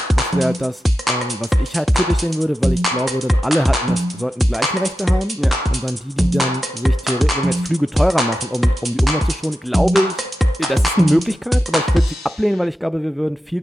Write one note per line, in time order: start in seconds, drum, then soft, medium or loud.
0.10 kick loud
0.10 closed hi-hat medium
0.10 cabasa soft
0.19 clap loud
0.19 open hi-hat medium
0.19 cabasa soft
0.33 closed hi-hat soft
0.33 high conga medium
0.33 cabasa soft
0.41 open hi-hat loud
0.41 cabasa medium
0.55 closed hi-hat medium
0.55 cabasa soft
0.63 cabasa soft
0.77 cabasa soft
0.85 kick loud
0.85 open hi-hat loud
0.85 cabasa medium
0.99 cross-stick soft
0.99 closed hi-hat medium
0.99 cabasa soft
1.08 clap loud
1.08 cabasa soft
1.21 cross-stick medium
1.21 closed hi-hat soft
1.21 cabasa soft
1.30 open hi-hat loud
1.30 cabasa medium
1.44 closed hi-hat medium
1.44 cabasa soft
1.52 kick loud
1.52 cross-stick medium
1.52 cabasa soft
1.66 open hi-hat medium
1.66 cabasa soft
1.74 open hi-hat loud
1.74 cabasa medium
1.88 kick loud
1.88 closed hi-hat medium
1.88 cabasa soft
1.97 clap loud
1.97 cabasa soft
2.10 kick medium
2.10 closed hi-hat soft
2.10 cabasa soft
2.19 open hi-hat loud
2.19 cabasa medium
2.33 closed hi-hat medium
2.33 cabasa soft
2.41 cabasa soft
2.55 cabasa soft
2.63 kick loud
2.63 open hi-hat loud
2.63 high conga medium
2.63 cabasa medium
2.77 closed hi-hat medium
2.77 cabasa soft
2.85 clap loud
2.85 cabasa soft
2.99 closed hi-hat soft
2.99 cabasa soft
3.08 cross-stick medium
3.08 open hi-hat loud
3.08 cabasa medium
3.21 closed hi-hat medium
3.21 cabasa soft
3.30 kick loud
3.30 cross-stick medium
3.30 cabasa soft
3.43 closed hi-hat soft
3.43 cabasa soft
3.52 clap medium
3.52 open hi-hat loud
3.52 cabasa medium
3.65 kick loud
3.65 closed hi-hat medium
3.65 cabasa soft
3.74 clap loud
3.74 open hi-hat medium
3.74 cabasa soft
3.88 closed hi-hat soft
3.88 high conga medium
3.88 cabasa soft
3.96 open hi-hat loud
3.96 cabasa medium
4.10 closed hi-hat medium
4.10 cabasa soft
4.19 cabasa soft
4.32 cabasa soft
4.41 kick loud
4.41 open hi-hat loud
4.41 cabasa medium
4.54 cross-stick soft
4.54 closed hi-hat medium
4.54 cabasa soft
4.63 clap loud
4.63 cabasa soft
4.77 cross-stick soft
4.77 closed hi-hat medium
4.77 cabasa soft
4.85 open hi-hat medium
4.85 cabasa medium
4.99 closed hi-hat medium
4.99 cabasa soft
5.07 kick loud
5.07 cross-stick medium
5.07 cabasa soft
5.21 open hi-hat medium
5.21 cabasa soft
5.30 open hi-hat loud
5.30 cabasa medium
5.43 kick loud
5.43 closed hi-hat medium
5.43 cabasa soft
5.52 clap loud
5.52 cabasa soft
5.66 kick medium
5.66 closed hi-hat soft
5.66 cabasa soft
5.74 open hi-hat loud
5.74 cabasa medium
5.88 closed hi-hat medium
5.88 cabasa soft
5.96 cabasa soft
6.10 cabasa soft
6.19 kick loud
6.19 open hi-hat loud
6.19 high conga medium
6.19 cabasa medium
6.32 closed hi-hat medium
6.32 cabasa soft
6.41 clap loud
6.41 cabasa soft
6.54 closed hi-hat soft
6.54 cabasa soft
6.63 cross-stick medium
6.63 open hi-hat loud
6.63 cabasa medium
6.77 closed hi-hat medium
6.77 cabasa soft
6.85 kick loud
6.85 cross-stick medium
6.85 cabasa soft
6.99 closed hi-hat soft
6.99 cabasa soft
7.07 clap medium
7.07 open hi-hat loud
7.07 cabasa medium
7.21 kick loud
7.21 closed hi-hat medium
7.21 cabasa soft
7.30 clap loud
7.30 open hi-hat medium
7.30 cabasa soft
7.43 closed hi-hat soft
7.43 high conga medium
7.43 cabasa soft
7.52 open hi-hat loud
7.52 cabasa medium
7.66 closed hi-hat medium
7.66 cabasa soft
7.74 cabasa soft
7.88 cabasa soft
7.96 kick loud
7.96 open hi-hat loud
7.96 cabasa medium
8.10 cross-stick soft
8.10 closed hi-hat medium
8.10 cabasa soft
8.19 clap loud
8.19 cabasa soft
8.32 cross-stick soft
8.32 closed hi-hat medium
8.32 cabasa soft
8.41 open hi-hat loud
8.41 cabasa medium
8.55 closed hi-hat medium
8.55 cabasa soft
8.63 kick loud
8.63 cross-stick medium
8.63 cabasa soft
8.77 open hi-hat medium
8.77 cabasa soft
8.85 open hi-hat loud
8.85 cabasa medium
8.99 kick loud
8.99 closed hi-hat medium
8.99 cabasa soft
9.08 clap loud
9.08 cabasa soft
9.21 kick medium
9.21 closed hi-hat soft
9.21 cabasa soft
9.30 open hi-hat loud
9.30 cabasa medium
9.44 closed hi-hat medium
9.44 cabasa soft
9.52 cabasa soft
9.66 cabasa soft
9.74 kick loud
9.74 open hi-hat loud
9.74 high conga medium
9.74 cabasa medium
9.88 closed hi-hat medium
9.88 cabasa soft
9.97 clap loud
9.97 cabasa soft
10.10 closed hi-hat medium
10.10 cabasa soft
10.19 cross-stick medium
10.19 open hi-hat loud
10.19 cabasa medium
10.32 closed hi-hat medium
10.32 cabasa soft
10.41 kick loud
10.41 cross-stick medium
10.41 cabasa soft
10.55 closed hi-hat soft
10.55 cabasa soft
10.63 clap medium
10.63 open hi-hat loud
10.63 cabasa medium
10.77 kick loud
10.77 closed hi-hat medium
10.77 cabasa soft
10.86 clap loud
10.86 open hi-hat medium
10.86 cabasa soft
10.99 closed hi-hat soft
10.99 high conga medium
10.99 cabasa soft
11.08 open hi-hat loud
11.08 cabasa medium
11.21 closed hi-hat medium
11.21 cabasa soft
11.30 cabasa soft
11.44 cabasa soft
11.52 kick loud
11.52 open hi-hat loud
11.52 cabasa medium
11.66 cross-stick soft
11.66 closed hi-hat medium
11.66 cabasa soft
11.75 clap loud
11.75 cabasa soft
11.88 kick medium
11.88 cross-stick medium
11.88 closed hi-hat medium
11.88 cabasa soft
11.96 kick loud
11.96 crash medium